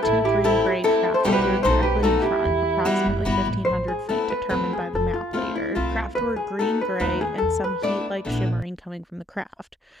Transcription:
X:1
M:3/4
L:1/16
Q:1/4=145
K:Em
V:1 name="Hollow-body jazz guitar"
A2 G2 A2 G2 A3 c | B/2 A/2 B B2 c2 B2 A2 G2- | G8 z4 | [K:Am] c2 ^G2 A2 B2 B2 G2 |
A2 F2 F2 E2 F3 z | B2 ^G2 A2 B2 B2 G2 | A2 B2 d6 z2 |]
V:2 name="Violin"
E2 E2 E2 E2 E3 A | G/2 F/2 G G2 A2 G2 F2 E2- | E8 z4 | [K:Am] z12 |
z12 | z12 | z12 |]
V:3 name="Steel-string acoustic guitar"
z4 [A,CEG]2 z2 [A,CEG]2 z2 | [G,B,EG]4 [A,B,^DF]2 z2 [A,B,DF]2 z2 | z4 [G,B,EF]2 z2 [G,B,EF]2 z2 | [K:Am] z4 [A,B,CE]2 z2 [A,B,CE]2 z2 |
z4 [A,CEF]2 z2 [A,CEF]2 z2 | z4 [A,B,^D^F]2 z2 [A,B,DF]2 z2 | z4 [A,B,DE]2 z2 [A,B,DE]2 z2 |]
V:4 name="Upright bass" clef=bass
A,,,8 z4 | B,,,4 B,,,8 | E,,6 F,,,2 G,,,2 A,,,2 | [K:Am] A,,,2 z6 E,,4 |
F,,,2 z6 C,,4 | ^D,,2 z6 D,,4 | E,,2 z6 _B,,,4 |]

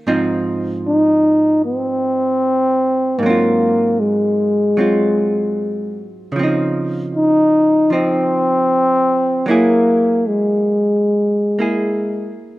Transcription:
X:1
M:4/4
L:1/8
Q:"Swing" 1/4=76
K:Ab
V:1 name="Hollow-body jazz guitar"
[A,,F,CE]8 | [A,,_G,CF]4 [G,CF]4 | [D,F,CE]4 [F,CE]4 | [_G,B,_FA]4- [G,B,FA] [B,FA]3 |]
V:2 name="Trombone"
z2 E2 C4 | B,2 A,4- A, z | z2 E2 C4 | B,2 A,4- A, z |]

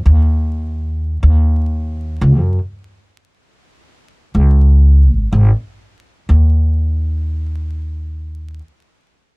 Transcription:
X:1
M:4/4
L:1/16
Q:1/4=77
K:Dbmix
V:1 name="Upright bass" clef=bass
E,,6 E,,4- E,, D,, G,, z3 | z6 D,,4 A,,, A,,, z4 | E,,12 z4 |]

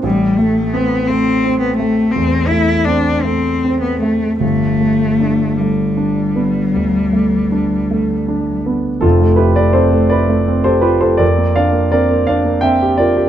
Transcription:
X:1
M:12/8
L:1/16
Q:3/8=55
K:Flyd
V:1 name="Grand piano"
z24 | z24 | [FA]2 [GB] [Bd] [Ac]2 [Bd]3 [Ac] [GB] [Ac] [_Bd]2 [df]2 [Bd]2 [df]2 [eg]2 [Bd]2 |]
V:2 name="Grand piano"
A,,,2 A,2 C2 A,2 C2 A,2 E,,2 A,2 C2 A,2 C2 A,2 | G,,,2 A,2 D2 A,2 D2 B,2 D,,2 A,2 D2 A,2 D2 B,2 | [F,,,F,,] A, E A, C A, E A, C G F G F,, _B, D B, C B, D B, C G F G |]
V:3 name="Cello"
G,2 A,2 B,2 C3 B, A,2 C2 E2 D2 C3 B, A,2 | A,6 G,16 z2 | z24 |]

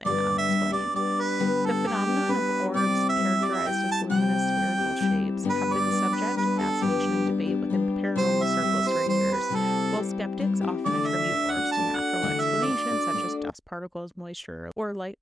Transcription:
X:1
M:3/4
L:1/16
Q:1/4=133
K:G
V:1 name="Harmonica"
d3 e3 d2 d2 B2- | B2 A2 G4 B3 z | d3 e3 d e g2 a2 | g8- g2 z2 |
B2 d4 B2 B2 A2 | G4 z8 | c2 e4 c2 c2 B2 | A4 z8 |
d2 e4 f2 a2 f2- | f2 e2 d6 z2 |]
V:2 name="Steel-string acoustic guitar"
[G,,D,G,B,DG]4 [G,B,DG]2 [G,B,DG]2 [G,B,DG]4 | [G,,D,G,B,DG]4 [G,B,DG]2 [G,B,DG]2 [G,B,DG]4 | [C,G,CEG]4 [G,CEG]2 [CEG]2 [G,CEG]4 | [C,G,CEG]4 [G,CEG]2 [CEG]2 [G,CEG]4 |
[G,,D,G,B,DG]4 [G,B,DG]4 [G,B,DG]2 [G,B,DG]2 | [G,,D,G,B,DG]4 [G,B,DG]2 [G,B,DG]2 [G,B,DG]4 | [C,G,CEG]4 [G,CEG]2 [CEG]2 [G,CEG]2 [CEG]2 | [C,G,CEG]4 [G,CEG]4 [G,CEG]2 [CEG]2 |
[D,E,A,DFd]4 [A,DFd]2 [A,DFd]2 [A,DFd]4 | [D,E,A,DFd]4 [A,DFd]2 [A,DFd]2 [A,DFd]4 |]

